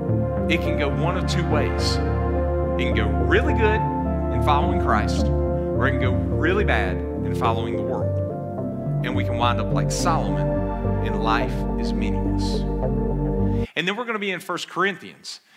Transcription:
0.00 7.98 D2 medium
0.00 7.97 D3 medium
0.00 7.97 F3 medium
0.00 7.97 C4 medium
0.00 7.97 F4 medium
0.00 0.10 A#4 medium
0.08 0.23 A2 medium
0.08 0.65 C5 loud
0.37 0.52 G2 loud
0.65 0.80 A2 medium
0.65 1.05 D5 loud
0.93 1.16 D2 medium
1.22 1.44 D2 medium
1.50 1.65 A2 medium
1.50 1.80 A4 medium
1.78 1.93 G2 medium
1.78 2.34 A#4 loud
2.07 2.22 A2 medium
2.35 2.57 D2 medium
2.35 2.93 C5 loud
2.63 2.86 D2 medium
2.92 3.06 A2 medium
2.92 3.48 F5 loud
3.20 3.35 G2 loud
3.48 3.63 A2 medium
3.48 4.01 A5 loud
3.77 3.99 D2 medium
4.05 4.27 D2 medium
4.05 4.63 E5 loud
4.33 4.48 A2 medium
4.62 4.76 G2 loud
4.62 5.20 F5 loud
4.90 5.05 A2 medium
5.18 5.40 D2 medium
5.18 5.76 C5 loud
5.47 5.69 D2 medium
5.75 5.90 A2 medium
5.75 6.33 D5 loud
6.03 6.18 G2 loud
6.31 6.46 A2 medium
6.31 6.89 A#4 medium
6.60 6.82 D2 medium
6.88 7.10 D2 medium
6.88 7.46 A4 loud
7.16 7.31 A2 medium
7.45 7.59 G2 loud
7.45 7.72 A#4 medium
7.73 7.88 A2 medium
7.73 8.03 C5 medium
8.01 13.66 G1 medium
8.01 8.23 G2 medium
8.01 13.66 G3 medium
8.01 13.66 A#3 medium
8.01 13.66 D4 medium
8.01 8.31 D5 loud
8.01 13.66 A5 medium
8.29 8.44 D3 medium
8.29 8.59 F5 medium
8.58 8.73 C3 loud
8.58 9.16 E5 loud
8.86 9.01 D3 medium
9.14 9.37 G2 medium
9.14 9.72 D5 loud
9.43 9.65 G2 medium
9.71 9.86 D3 medium
9.71 10.27 C5 medium
9.99 10.14 C3 loud
10.28 10.42 D3 medium
10.28 10.86 D5 loud
10.56 10.78 G2 medium
10.84 11.06 G2 medium
10.84 11.43 A4 medium
11.12 11.27 D3 medium
11.41 11.56 C3 loud
11.41 12.26 A#4 medium
11.69 11.84 D3 medium
11.97 12.20 G2 medium
12.26 12.48 G2 medium
12.54 12.69 D3 medium
12.82 12.97 C3 loud
12.82 13.12 A4 medium
13.11 13.25 D3 medium
13.11 13.66 A#4 medium
13.39 13.61 G2 medium

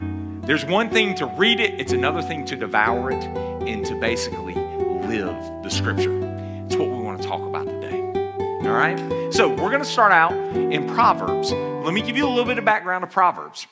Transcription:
0.00 1.84 F#2 soft
0.00 1.85 A3 soft
0.00 0.41 D#4 medium
0.43 0.90 E4 medium
0.91 1.39 F#4 medium
1.40 1.88 G4 medium
1.86 2.83 F#2 soft
1.86 2.84 A3 soft
1.86 2.84 B3 soft
1.86 2.84 F#4 medium
2.83 5.70 E2 soft
2.83 5.71 G3 soft
2.83 5.71 B3 soft
2.83 3.11 G4 medium
3.11 3.35 A4 medium
3.35 3.60 B4 medium
3.61 3.83 G4 medium
3.83 4.07 A4 medium
4.07 4.32 B4 medium
4.32 4.55 A4 medium
4.56 4.79 G4 medium
4.80 5.04 F#4 medium
5.02 5.27 D4 medium
5.27 5.73 E4 medium
5.71 8.58 G2 soft
5.71 8.58 B3 soft
5.71 5.99 D4 medium
5.98 6.23 F#4 medium
6.22 6.69 E4 medium
6.71 7.17 F#4 medium
7.19 7.66 G4 medium
7.67 7.91 E4 medium
7.91 8.14 F#4 medium
8.15 8.39 G4 medium
8.40 8.63 A4 medium
8.60 10.49 E3 medium
8.60 10.50 B3 soft
8.60 10.50 C#4 soft
8.60 9.10 G4 medium
9.10 9.34 B4 medium
9.35 9.57 G4 medium
9.57 10.27 A4 medium
10.30 10.54 G4 medium
10.51 11.47 E3 soft
10.51 11.47 A#3 soft
10.51 11.48 C#4 soft
10.55 11.01 F#4 medium
11.03 11.27 E4 medium
11.27 11.51 G4 medium
11.48 12.71 D3 medium
11.48 12.71 B3 soft
11.48 12.71 D4 soft
11.48 11.98 B4 medium
11.99 12.22 D5 medium
12.23 12.45 B4 medium
12.46 12.71 C#5 medium

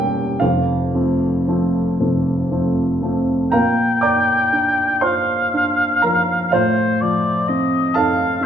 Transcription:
0.00 0.44 E1 soft
0.00 0.44 E2 medium
0.00 0.45 G3 soft
0.00 0.45 A#3 soft
0.00 0.45 C#4 soft
0.00 0.38 G4 medium
0.00 0.44 A4 medium
0.00 0.41 G5 medium
0.00 0.45 A5 medium
0.40 0.93 F1 soft
0.40 0.93 F2 medium
0.40 1.95 F4 soft
0.40 1.99 F5 medium
0.94 1.44 F3 soft
0.94 1.44 A3 soft
0.94 1.44 C4 soft
1.48 1.96 F3 soft
1.48 1.96 A3 soft
1.48 1.96 C4 soft
2.00 2.49 F1 soft
2.00 2.49 F2 soft
2.51 2.98 F3 soft
2.51 2.98 A3 soft
2.51 2.98 C4 soft
3.02 3.49 F3 soft
3.02 3.49 A3 soft
3.02 3.49 C4 soft
3.51 6.49 A#2 soft
3.51 3.99 A#4 medium
3.51 3.99 F5 medium
3.51 5.05 G5 medium
3.51 4.01 A#5 medium
4.01 4.83 A#3 soft
4.01 4.99 D5 medium
4.01 4.99 A#5 medium
4.01 5.02 D6 medium
4.53 5.33 D4 soft
5.01 5.83 F4 soft
5.01 5.99 C5 soft
5.01 6.53 F5 medium
5.01 6.03 C6 medium
5.54 6.34 D4 soft
6.02 6.53 F3 soft
6.02 6.49 A#4 medium
6.02 6.52 A#5 medium
6.52 8.46 A2 medium
6.52 7.91 F4 medium
6.52 7.91 C5 medium
6.52 7.03 C5 medium
6.52 7.94 F5 medium
7.01 7.76 F3 soft
7.01 7.50 D5 medium
7.49 8.23 C4 soft
7.49 7.97 D#5 medium
7.94 8.46 D#4 soft
7.94 8.46 A4 medium
7.94 8.45 F5 medium
7.94 8.46 F5 medium
7.94 8.46 A5 medium
8.41 8.46 C4 soft

